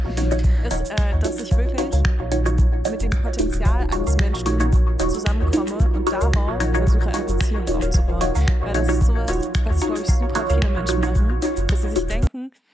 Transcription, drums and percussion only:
0.17 open hi-hat
0.32 cabasa
0.44 kick, cabasa
0.71 open hi-hat, cabasa
0.85 cabasa
0.98 finger snap, kick, cabasa
1.24 open hi-hat, cabasa
1.39 cabasa
1.51 kick, cabasa
1.78 open hi-hat
1.92 cabasa
2.05 finger snap, kick
2.32 open hi-hat
2.46 cabasa
2.58 kick, cabasa
2.85 open hi-hat, cabasa
3.00 cabasa
3.12 finger snap, kick, cabasa
3.39 open hi-hat, cabasa
3.53 cabasa
3.65 kick, cabasa
3.92 open hi-hat
4.07 cabasa
4.19 finger snap, kick
4.46 open hi-hat
4.60 cabasa
4.73 kick, cabasa
5.00 open hi-hat, cabasa
5.14 cabasa
5.26 finger snap, kick, cabasa
5.53 open hi-hat, cabasa
5.67 cabasa
5.80 kick, cabasa
6.07 open hi-hat
6.21 cabasa
6.33 finger snap, kick
6.60 open hi-hat
6.75 cabasa
6.87 kick, cabasa
7.14 open hi-hat, cabasa
7.28 cabasa
7.41 finger snap, kick, cabasa
7.67 open hi-hat, cabasa
7.82 cabasa
7.94 kick, cabasa
8.21 open hi-hat
8.35 cabasa
8.48 finger snap, kick
8.74 open hi-hat
8.89 cabasa
9.01 kick, cabasa
9.28 open hi-hat, cabasa
9.42 cabasa
9.55 finger snap, kick, cabasa
9.82 open hi-hat, cabasa
9.96 cabasa
10.08 kick, cabasa
10.35 open hi-hat
10.49 cabasa
10.62 finger snap, kick
10.89 open hi-hat
11.03 cabasa
11.15 kick, cabasa
11.42 open hi-hat, cabasa
11.57 cabasa
11.69 finger snap, kick, cabasa
11.96 open hi-hat, cabasa
12.10 cabasa
12.23 kick, cabasa

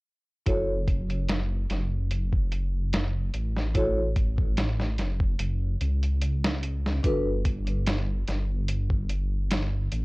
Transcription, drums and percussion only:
0.46 kick, closed hi-hat
0.88 kick, closed hi-hat
1.10 closed hi-hat
1.29 snare, closed hi-hat
1.70 snare, closed hi-hat
2.11 closed hi-hat
2.33 kick
2.52 closed hi-hat
2.93 snare, closed hi-hat
3.34 closed hi-hat
3.57 snare
3.75 kick, closed hi-hat
4.16 kick, closed hi-hat
4.38 kick
4.57 snare, closed hi-hat
4.80 snare
4.98 snare, closed hi-hat
5.20 kick
5.39 closed hi-hat
5.81 closed hi-hat
6.03 closed hi-hat
6.22 closed hi-hat
6.44 snare
6.63 closed hi-hat
6.86 snare
7.04 kick, closed hi-hat
7.45 kick, closed hi-hat
7.67 closed hi-hat
7.86 snare, closed hi-hat
8.28 snare, closed hi-hat
8.68 closed hi-hat
8.90 kick
9.09 closed hi-hat
9.51 snare, closed hi-hat
9.92 closed hi-hat

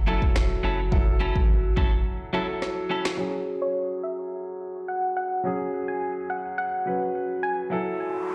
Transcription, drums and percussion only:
0.22 kick
0.36 finger snap, cross-stick, snare
0.92 kick
1.36 kick
1.77 kick
2.62 cross-stick, snare
3.05 finger snap, snare

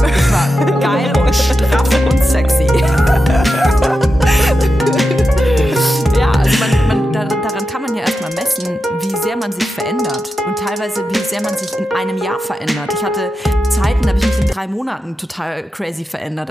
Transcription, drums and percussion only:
0.19 kick, cross-stick, closed hi-hat
0.29 closed hi-hat
1.15 kick, closed hi-hat
1.34 open hi-hat
1.53 closed hi-hat
1.72 cross-stick, closed hi-hat
1.79 closed hi-hat
1.85 closed hi-hat
1.92 snare, clap, closed hi-hat
2.11 kick, closed hi-hat
2.17 closed hi-hat
2.24 closed hi-hat
2.30 closed hi-hat
2.50 closed hi-hat
2.68 closed hi-hat
2.88 closed hi-hat
2.98 kick, closed hi-hat
3.07 closed hi-hat
3.26 kick, cross-stick, closed hi-hat
3.45 snare, clap, closed hi-hat
3.65 kick, closed hi-hat
3.71 closed hi-hat
3.77 closed hi-hat
3.84 closed hi-hat
4.03 kick, closed hi-hat
4.22 kick, closed hi-hat
4.42 open hi-hat
4.61 closed hi-hat
4.80 cross-stick, closed hi-hat
4.86 closed hi-hat
4.93 closed hi-hat
4.99 snare, clap, closed hi-hat
5.18 kick, closed hi-hat
5.25 closed hi-hat
5.31 closed hi-hat
5.38 closed hi-hat
5.57 closed hi-hat
5.76 closed hi-hat
5.95 closed hi-hat, open hi-hat
6.01 closed hi-hat
6.06 kick, closed hi-hat
6.10 closed hi-hat
6.15 closed hi-hat
6.34 kick, cross-stick, closed hi-hat
6.44 closed hi-hat
6.53 snare, clap, closed hi-hat
6.72 kick, closed hi-hat
7.30 closed hi-hat
7.49 closed hi-hat
7.60 closed hi-hat
7.69 closed hi-hat
7.88 closed hi-hat
8.07 snare, clap, closed hi-hat
8.12 closed hi-hat
8.17 closed hi-hat
8.22 closed hi-hat
8.26 closed hi-hat
8.31 closed hi-hat
8.36 closed hi-hat
8.41 closed hi-hat
8.46 closed hi-hat
8.51 closed hi-hat
8.56 closed hi-hat
8.60 closed hi-hat
8.65 closed hi-hat
8.84 closed hi-hat
9.03 closed hi-hat
9.10 closed hi-hat
9.16 closed hi-hat
9.22 closed hi-hat
9.42 closed hi-hat
9.52 closed hi-hat
9.61 snare, clap, closed hi-hat
9.80 closed hi-hat
9.99 closed hi-hat
10.04 closed hi-hat
10.10 closed hi-hat
10.14 closed hi-hat
10.19 closed hi-hat
10.25 closed hi-hat
10.31 closed hi-hat
10.38 closed hi-hat
10.57 closed hi-hat
10.67 closed hi-hat
10.76 closed hi-hat
10.96 closed hi-hat
11.15 snare, clap, closed hi-hat
11.20 closed hi-hat
11.25 closed hi-hat
11.29 closed hi-hat
11.34 closed hi-hat
11.39 closed hi-hat
11.44 closed hi-hat
11.49 closed hi-hat
11.53 closed hi-hat
11.58 closed hi-hat
11.63 closed hi-hat
11.68 closed hi-hat
11.73 closed hi-hat
12.69 snare, clap
13.45 kick, closed hi-hat
13.65 closed hi-hat
13.75 closed hi-hat
13.84 kick, closed hi-hat
14.03 kick, closed hi-hat
14.22 snare, clap, closed hi-hat
14.27 closed hi-hat
14.33 closed hi-hat
14.37 closed hi-hat
14.42 kick, closed hi-hat
14.47 closed hi-hat

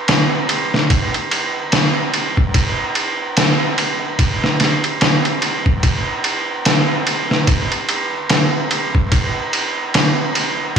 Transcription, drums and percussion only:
0.08 snare, ride
0.49 ride
0.74 snare
0.90 kick, ride
1.14 ride
1.31 ride
1.72 snare, ride
2.14 ride
2.37 kick
2.54 kick, ride
2.95 ride
3.37 snare, ride
3.78 ride
4.19 kick, ride
4.44 snare
4.60 snare, ride
4.84 ride
5.01 snare, ride
5.25 ride
5.42 ride
5.66 kick
5.83 kick, ride
6.24 ride
6.65 snare, ride
7.07 ride
7.31 snare
7.47 kick, ride
7.72 ride
7.89 ride
8.30 snare, ride
8.71 ride
8.95 kick
9.12 kick, ride
9.53 ride
9.94 snare, ride
10.35 ride

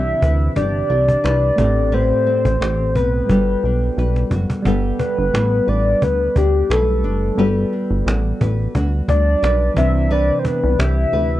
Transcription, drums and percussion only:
0.22 cajon bass
0.40 cajon slap
0.56 cajon bass
0.90 cajon slap
1.08 cajon bass, cajon slap
1.26 cajon slap
1.42 cajon slap
1.58 cajon bass
1.77 cajon slap
1.93 cajon slap
2.27 cajon slap
2.45 cajon bass
2.62 cajon slap
2.96 cajon bass
3.13 cajon slap
3.29 cajon bass
3.49 cajon slap
3.63 cajon slap
3.82 cajon slap
3.98 cajon slap
4.16 cajon slap
4.31 cajon bass
4.50 cajon bass
4.65 cajon bass
4.99 cajon bass
5.18 cajon slap
5.35 cajon slap
5.67 cajon slap
5.86 cajon slap
6.02 cajon bass
6.36 cajon bass
6.55 cajon slap
6.71 cajon slap
6.88 cajon slap
7.23 cajon slap
7.39 cajon slap
7.73 cajon slap
7.91 cajon slap
8.08 cajon slap
8.41 cajon bass
8.59 cajon slap
8.75 cajon bass
9.09 cajon bass
9.27 cajon slap
9.44 cajon slap
9.61 cajon slap
9.77 cajon bass
9.95 cajon slap
10.45 cajon bass
10.63 cajon slap
10.80 cajon slap
11.12 cajon slap
11.31 cajon slap

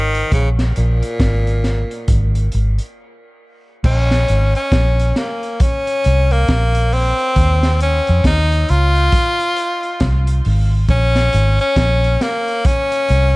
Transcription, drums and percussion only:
0.15 closed hi-hat
0.32 kick, closed hi-hat
0.59 snare, closed hi-hat
0.76 closed hi-hat
1.02 closed hi-hat
1.20 kick, snare, closed hi-hat
1.47 closed hi-hat
1.64 snare, closed hi-hat
1.91 closed hi-hat
2.08 kick, closed hi-hat
2.35 closed hi-hat
2.52 closed hi-hat
2.78 closed hi-hat
3.84 kick, crash
4.11 snare, closed hi-hat
4.28 closed hi-hat
4.55 closed hi-hat
4.72 kick, snare, closed hi-hat
5.00 closed hi-hat
5.16 snare, closed hi-hat
5.43 closed hi-hat
5.60 kick, closed hi-hat
5.87 closed hi-hat
6.04 closed hi-hat
6.31 closed hi-hat
6.48 kick, snare, closed hi-hat
6.75 closed hi-hat
6.92 open hi-hat
7.19 closed hi-hat
7.36 kick, closed hi-hat
7.63 snare, closed hi-hat
7.80 closed hi-hat
8.07 closed hi-hat
8.24 kick, snare, closed hi-hat
8.52 closed hi-hat
8.69 closed hi-hat
8.95 closed hi-hat
9.12 kick, closed hi-hat
9.40 closed hi-hat
9.56 closed hi-hat
9.83 closed hi-hat
10.00 kick, snare, closed hi-hat
10.27 closed hi-hat
10.45 open hi-hat
10.89 kick, closed hi-hat
11.16 snare, closed hi-hat
11.33 closed hi-hat
11.59 closed hi-hat
11.76 kick, snare, closed hi-hat
12.04 closed hi-hat
12.21 snare, closed hi-hat
12.48 closed hi-hat
12.65 kick, closed hi-hat
12.92 closed hi-hat
13.09 closed hi-hat

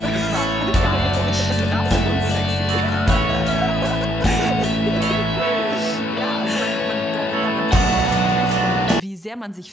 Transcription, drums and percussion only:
0.35 closed hi-hat
0.74 kick, closed hi-hat
1.13 closed hi-hat
1.52 closed hi-hat
1.91 kick, snare, closed hi-hat
2.30 closed hi-hat
2.69 closed hi-hat
3.08 kick, closed hi-hat
3.47 closed hi-hat
3.85 closed hi-hat
4.24 kick, snare, closed hi-hat
4.64 closed hi-hat
5.02 closed hi-hat
7.73 kick, clap, crash
8.12 clap, ride
8.30 clap
8.51 ride
8.70 clap
8.89 snare, clap, ride

